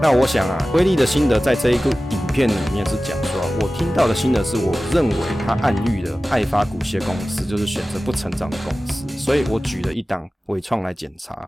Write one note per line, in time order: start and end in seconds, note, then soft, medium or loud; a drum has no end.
0.00 1.34 D3 medium
0.00 0.79 A3 medium
0.00 0.22 F#4 medium
0.00 0.24 D5 loud
0.00 closed hi-hat loud
0.04 0.22 A3 soft
0.04 0.23 D4 soft
0.13 0.21 D2 loud
0.22 0.38 D2 loud
0.22 0.41 F#3 medium
0.22 0.42 A3 medium
0.22 0.42 D4 medium
0.22 0.60 F#4 medium
0.22 0.43 C#5 loud
0.22 snare loud
0.22 closed hi-hat medium
0.41 0.56 D2 medium
0.41 0.60 A3 soft
0.41 0.60 D4 medium
0.41 0.60 F#4 medium
0.41 1.00 B4 loud
0.41 closed hi-hat medium
0.60 0.75 D2 loud
0.60 0.79 D3 medium
0.60 0.79 F#3 medium
0.60 0.80 A3 medium
0.60 0.80 D4 medium
0.60 0.78 F#4 medium
0.60 kick medium
0.60 closed hi-hat medium
0.79 0.94 D2 loud
0.79 0.98 A3 soft
0.79 0.98 D4 medium
0.79 0.98 F#4 medium
0.79 kick loud
0.79 closed hi-hat medium
0.97 1.13 D2 loud
0.97 1.16 F#3 medium
0.97 1.17 A3 medium
0.97 1.17 D4 medium
0.97 1.16 F#4 medium
0.97 1.18 A4 medium
0.97 snare loud
0.97 closed hi-hat loud
1.16 1.32 C#2 loud
1.16 1.36 A3 soft
1.16 1.36 D4 soft
1.16 1.35 F#4 medium
1.16 1.36 B4 loud
1.16 closed hi-hat medium
1.35 1.51 D2 loud
1.35 1.54 D3 medium
1.35 1.54 F#3 medium
1.35 1.55 A3 medium
1.35 1.55 D4 medium
1.35 1.53 F#4 loud
1.35 1.56 C#5 loud
1.35 kick loud
1.35 closed hi-hat medium
1.54 1.73 A3 soft
1.54 1.73 D4 soft
1.54 1.73 F#4 medium
1.54 1.92 D5 loud
1.54 closed hi-hat medium
1.63 1.71 D2 loud
1.72 1.88 D2 loud
1.72 1.92 F#3 medium
1.72 1.92 A3 medium
1.72 1.92 D4 medium
1.72 1.91 F#4 medium
1.72 snare loud
1.72 closed hi-hat medium
1.92 2.07 D2 loud
1.92 2.11 A3 medium
1.92 2.11 D4 soft
1.92 2.11 F#4 medium
1.92 kick loud
1.92 closed hi-hat medium
2.10 2.26 D2 medium
2.10 2.30 D3 medium
2.10 2.30 F#3 loud
2.10 2.30 A3 loud
2.10 2.30 D4 loud
2.10 2.28 F#4 loud
2.10 closed hi-hat medium
2.29 2.44 D2 loud
2.29 2.48 A3 medium
2.29 2.49 D4 medium
2.29 2.48 F#4 medium
2.29 kick loud
2.29 closed hi-hat medium
2.48 2.63 D2 loud
2.48 2.67 F#3 medium
2.48 2.67 A3 medium
2.48 2.68 D4 medium
2.48 2.66 F#4 medium
2.48 snare loud
2.48 closed hi-hat loud
2.67 2.82 E1 medium
2.67 2.85 A3 medium
2.67 2.86 D4 medium
2.67 2.86 F#4 medium
2.67 kick medium
2.67 closed hi-hat medium
2.85 3.01 F#1 loud
2.85 3.04 F#2 medium
2.85 3.05 C#3 medium
2.85 3.05 F#3 medium
2.85 3.05 A3 medium
2.85 3.04 C#4 loud
2.85 3.03 G#4 medium
2.85 3.45 C#5 loud
2.85 kick loud
2.85 closed hi-hat medium
3.04 3.21 F#3 soft
3.04 3.22 A3 soft
3.04 3.23 C#4 soft
3.04 3.23 G#4 medium
3.04 closed hi-hat loud
3.14 3.21 F#1 medium
3.22 3.39 F#1 loud
3.22 3.41 F#3 medium
3.22 3.42 A3 medium
3.22 3.41 C#4 medium
3.22 3.40 G#4 medium
3.22 snare loud
3.22 closed hi-hat medium
3.41 3.57 F#1 medium
3.41 3.59 F#3 soft
3.41 3.60 A3 soft
3.41 3.60 C#4 soft
3.41 3.60 G#4 medium
3.41 4.01 B4 loud
3.41 closed hi-hat medium
3.60 3.76 F#1 loud
3.60 3.79 F#2 medium
3.60 3.79 C#3 medium
3.60 3.79 F#3 medium
3.60 3.80 A3 loud
3.60 3.79 C#4 medium
3.60 3.78 G#4 medium
3.60 kick medium
3.60 closed hi-hat medium
3.79 3.95 F#1 loud
3.79 3.97 F#3 soft
3.79 3.98 A3 soft
3.79 3.98 C#4 medium
3.79 3.98 G#4 medium
3.79 kick loud
3.79 closed hi-hat medium
3.98 4.14 F#1 loud
3.98 4.17 F#3 medium
3.98 4.17 A3 medium
3.98 4.08 B3 medium
3.98 4.16 C#4 medium
3.98 4.15 G#4 medium
3.98 4.38 A4 medium
3.98 snare loud
3.98 closed hi-hat loud
4.08 4.40 C#4 medium
4.16 4.32 F#1 medium
4.16 4.35 F#3 soft
4.16 4.36 A3 soft
4.16 4.36 C#4 medium
4.16 4.35 G#4 medium
4.16 closed hi-hat medium
4.36 4.51 E1 loud
4.36 4.54 E3 medium
4.36 4.55 G#3 medium
4.36 4.55 B3 medium
4.36 4.54 E4 medium
4.36 4.53 G#4 medium
4.36 4.58 B4 loud
4.36 kick loud
4.36 closed hi-hat medium
4.54 4.72 B3 soft
4.54 4.73 E4 medium
4.54 4.73 G#4 medium
4.54 4.93 G#4 medium
4.54 closed hi-hat medium
4.64 4.72 E1 loud
4.72 4.92 G#3 medium
4.72 4.92 B3 medium
4.72 4.92 E4 medium
4.72 4.83 F#4 medium
4.72 4.90 G#4 medium
4.72 snare loud
4.72 closed hi-hat medium
4.83 5.10 G#4 medium
4.91 5.08 E1 loud
4.91 5.10 B3 soft
4.91 5.11 E4 medium
4.91 5.11 G#4 medium
4.91 kick loud
4.91 snare soft
4.91 closed hi-hat medium
5.10 5.26 E1 loud
5.10 5.30 E3 medium
5.10 5.30 G#3 medium
5.10 5.30 B3 medium
5.10 5.30 E4 loud
5.10 5.29 G#4 loud
5.10 kick medium
5.10 snare medium
5.20 snare medium
5.29 5.45 E1 medium
5.29 5.69 G#3 medium
5.29 5.48 B3 medium
5.29 5.49 E4 medium
5.29 5.49 G#4 medium
5.29 high tom medium
5.40 high tom medium
5.48 5.64 E1 loud
5.48 5.67 G#3 medium
5.48 5.68 B3 medium
5.48 5.67 E4 medium
5.48 5.66 G#4 medium
5.48 mid tom medium
5.58 mid tom medium
5.67 5.83 E1 medium
5.67 5.87 B3 loud
5.67 5.87 E4 medium
5.67 5.86 G#4 medium
5.67 floor tom loud
5.77 floor tom medium
5.86 6.02 F#1 medium
5.86 6.24 C#4 loud
5.86 kick medium
5.86 closed hi-hat medium
6.05 6.21 F#1 medium
6.05 closed hi-hat medium
6.23 6.40 F#1 medium
6.23 6.63 C#4 medium
6.23 snare medium
6.23 closed hi-hat medium
6.43 6.59 F#1 medium
6.43 kick medium
6.43 snare soft
6.43 closed hi-hat medium
6.62 6.78 F#1 medium
6.62 6.99 A3 medium
6.62 kick medium
6.62 closed hi-hat medium
6.81 6.97 F#2 medium
6.81 kick medium
6.81 closed hi-hat medium
7.00 7.16 F#1 medium
7.00 7.39 A3 medium
7.00 snare medium
7.00 closed hi-hat medium
7.19 7.38 F#1 medium
7.19 closed hi-hat medium
7.38 7.53 E1 medium
7.38 7.75 G#3 medium
7.38 kick medium
7.38 closed hi-hat medium
7.57 7.72 E1 medium
7.57 closed hi-hat medium
7.75 7.91 E1 medium
7.75 8.29 G#3 medium
7.75 snare medium
7.75 closed hi-hat medium
7.95 8.10 E1 medium
7.95 closed hi-hat medium
8.14 8.29 E1 medium
8.14 kick medium
8.14 closed hi-hat medium
8.32 8.48 E2 medium
8.32 8.67 G#3 medium
8.32 kick medium
8.32 closed hi-hat medium
8.52 8.67 E1 medium
8.52 snare loud
8.52 closed hi-hat medium
8.70 8.86 C#2 medium
8.70 8.91 B3 medium
8.70 kick medium
8.70 closed hi-hat medium
8.89 9.05 D2 medium
8.89 9.08 C#4 loud
8.89 kick loud
8.89 closed hi-hat medium
9.08 9.24 D2 medium
9.08 9.17 C#4 medium
9.08 closed hi-hat medium
9.27 9.43 D2 medium
9.27 9.67 C#4 loud
9.27 snare medium
9.27 closed hi-hat medium
9.46 9.62 D2 medium
9.46 kick medium
9.46 closed hi-hat medium
9.65 9.81 D2 medium
9.65 9.83 B3 medium
9.65 kick medium
9.65 closed hi-hat medium
9.83 9.94 D3 medium
9.83 9.94 B3 medium
9.83 kick medium
9.83 closed hi-hat soft